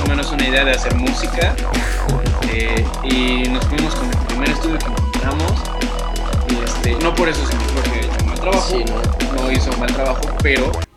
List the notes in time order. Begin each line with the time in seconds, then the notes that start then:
Already playing: E4 B4 F#5
0.06 E1, kick, closed hi-hat, ride
0.14 snare
0.23 closed hi-hat, ride
0.40 snare, closed hi-hat, ride
0.48 snare
0.56 closed hi-hat, ride
0.73 closed hi-hat, ride
0.82 snare
0.90 kick, closed hi-hat, ride
0.99 ride
1.07 snare, closed hi-hat, ride
1.24 snare, closed hi-hat, open hi-hat
1.33 snare, ride
1.41 F#1, kick, closed hi-hat, ride
1.50 snare
1.58 snare, closed hi-hat, ride
1.75 snare, closed hi-hat, ride
1.92 open hi-hat, ride
2.09 closed hi-hat, ride
2.26 kick, snare, closed hi-hat, ride
2.35 snare
2.43 snare, closed hi-hat, ride
2.51 kick, snare
2.60 closed hi-hat, ride
2.68 snare
2.77 E1 B5, kick, closed hi-hat, ride
2.85 snare
2.94 closed hi-hat, ride
3.11 snare, closed hi-hat, ride
3.19 snare
3.28 closed hi-hat, ride
3.45 closed hi-hat, ride
3.53 snare
3.62 kick, closed hi-hat, ride
3.70 ride
3.79 snare, closed hi-hat, ride
3.96 snare, closed hi-hat, open hi-hat
4.04 snare, ride
4.12 E1, kick, closed hi-hat, ride
4.21 snare
4.29 snare, closed hi-hat, ride
4.46 snare, closed hi-hat, ride
4.63 open hi-hat, ride
4.80 closed hi-hat, ride
4.97 kick, closed hi-hat, ride
5.14 E1, snare, closed hi-hat, ride
5.23 kick, snare
5.31 E2, closed hi-hat, ride
5.40 snare, ride
5.48 E1, kick, closed hi-hat, ride
5.57 snare
5.65 closed hi-hat, ride
5.82 snare, closed hi-hat, ride
5.90 snare
5.99 closed hi-hat, ride
6.16 closed hi-hat, ride
6.24 snare
6.33 kick, closed hi-hat, ride
6.41 ride
6.50 snare, closed hi-hat, ride
6.67 snare, closed hi-hat, ride
6.75 snare, ride
6.84 E1, kick, closed hi-hat, ride
6.92 snare
7.01 snare, closed hi-hat, ride
7.18 snare, closed hi-hat, ride
7.35 B1, snare, open hi-hat, ride
7.51 snare, closed hi-hat, ride
7.60 snare, ride
7.64 snare, ride
7.68 snare, closed hi-hat, ride
7.77 snare, ride
7.85 snare, closed hi-hat, ride
7.94 A#1, snare
8.02 snare, closed hi-hat, ride
8.11 snare
8.19 E1 E5, kick, closed hi-hat, ride
8.28 snare
8.36 closed hi-hat, ride
8.53 snare, closed hi-hat, ride
8.62 snare
8.70 closed hi-hat, ride
8.87 closed hi-hat, ride
8.96 snare
9.04 kick, closed hi-hat, ride
9.13 ride
9.21 snare, closed hi-hat, ride
9.38 snare, closed hi-hat, open hi-hat
9.46 snare, ride
9.55 E1, kick, closed hi-hat, ride
9.63 snare
9.72 snare, closed hi-hat, ride
9.89 snare, closed hi-hat, ride
10.06 open hi-hat, ride
10.23 closed hi-hat, ride
10.40 kick, closed hi-hat, ride
10.57 E1, snare, closed hi-hat, ride
10.65 kick, snare
10.74 E2, closed hi-hat, ride